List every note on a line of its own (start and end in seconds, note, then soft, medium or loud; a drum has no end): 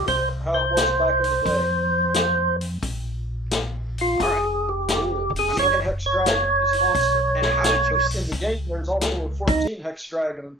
0.07 1.41 C2 medium
0.07 0.29 C5 medium
0.07 kick soft
0.07 open hi-hat soft
0.54 2.56 C5 medium
0.77 snare medium
0.77 closed hi-hat soft
1.24 open hi-hat soft
1.45 2.78 F2 medium
1.45 kick soft
1.45 open hi-hat soft
2.14 snare medium
2.14 closed hi-hat soft
2.61 open hi-hat soft
2.82 4.16 A#1 medium
2.82 kick soft
2.82 open hi-hat soft
3.51 snare medium
3.51 closed hi-hat soft
3.98 4.22 F4 medium
3.98 open hi-hat soft
4.20 5.53 F1 medium
4.20 4.69 G#4 medium
4.20 kick soft
4.20 open hi-hat soft
4.69 5.32 G4 medium
4.88 snare medium
4.88 closed hi-hat soft
5.36 5.57 G#4 medium
5.36 open hi-hat soft
5.57 6.90 F#1 medium
5.57 5.80 C#5 loud
5.57 kick soft
5.57 open hi-hat soft
6.06 8.07 C#5 medium
6.26 snare medium
6.26 closed hi-hat soft
6.73 open hi-hat soft
6.95 8.28 B1 medium
6.95 kick soft
6.95 open hi-hat soft
7.42 snare soft
7.64 snare medium
7.64 closed hi-hat soft
8.11 open hi-hat soft
8.32 9.65 C#2 medium
8.32 kick soft
8.32 open hi-hat soft
9.01 snare medium
9.01 closed hi-hat soft
9.48 9.68 D#4 medium
9.48 kick medium
9.48 open hi-hat soft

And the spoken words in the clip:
how it was back in the day. All right. Cool. The I mean, seven hex dragon, he's a monster. and how did you But in the game, there's also a 14 hex dragon, and